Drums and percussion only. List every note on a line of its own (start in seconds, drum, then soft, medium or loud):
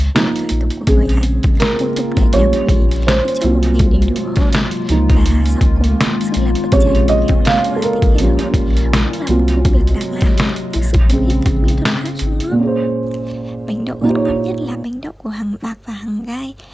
0.16 snare loud
0.16 closed hi-hat medium
0.36 closed hi-hat soft
0.49 closed hi-hat medium
0.70 closed hi-hat soft
0.87 kick loud
0.87 closed hi-hat medium
1.09 closed hi-hat soft
1.23 closed hi-hat medium
1.43 kick medium
1.43 closed hi-hat soft
1.60 snare loud
1.60 closed hi-hat medium
1.79 closed hi-hat soft
1.96 closed hi-hat medium
2.17 kick medium
2.17 closed hi-hat soft
2.33 closed hi-hat medium
2.53 closed hi-hat soft
2.69 kick medium
2.69 closed hi-hat medium
2.91 closed hi-hat soft
3.08 snare loud
3.08 closed hi-hat medium
3.28 closed hi-hat soft
3.42 closed hi-hat medium
3.63 closed hi-hat soft
3.79 kick loud
3.79 closed hi-hat medium
4.02 closed hi-hat soft
4.16 closed hi-hat medium
4.36 kick medium
4.36 snare soft
4.36 closed hi-hat soft
4.53 snare loud
4.53 closed hi-hat medium
4.71 closed hi-hat soft
4.89 closed hi-hat medium
5.10 kick medium
5.10 closed hi-hat soft
5.26 closed hi-hat medium
5.46 closed hi-hat soft
5.61 kick medium
5.61 closed hi-hat medium
5.84 closed hi-hat soft
6.01 snare loud
6.01 closed hi-hat medium
6.21 closed hi-hat soft
6.34 closed hi-hat medium
6.55 closed hi-hat soft
6.72 kick loud
6.72 closed hi-hat medium
6.95 closed hi-hat soft
7.08 closed hi-hat medium
7.28 kick medium
7.28 closed hi-hat soft
7.45 snare loud
7.45 closed hi-hat medium
7.64 closed hi-hat soft
7.82 closed hi-hat medium
8.02 kick medium
8.02 closed hi-hat soft
8.18 closed hi-hat medium
8.39 closed hi-hat soft
8.54 kick medium
8.54 closed hi-hat medium
8.77 closed hi-hat medium
8.93 snare loud
8.93 closed hi-hat medium
9.13 closed hi-hat soft
9.27 closed hi-hat medium
9.48 closed hi-hat soft
9.65 kick loud
9.65 closed hi-hat medium
9.87 closed hi-hat soft
10.01 closed hi-hat medium
10.21 kick medium
10.21 snare soft
10.21 closed hi-hat soft
10.38 snare loud
10.38 closed hi-hat medium
10.56 closed hi-hat soft
10.73 closed hi-hat medium
10.94 kick medium
10.94 closed hi-hat soft
11.10 closed hi-hat medium
11.30 closed hi-hat soft
11.46 kick medium
11.46 closed hi-hat medium
11.68 closed hi-hat soft
11.85 snare loud
11.85 closed hi-hat medium
12.05 closed hi-hat soft
12.19 closed hi-hat medium
12.40 closed hi-hat soft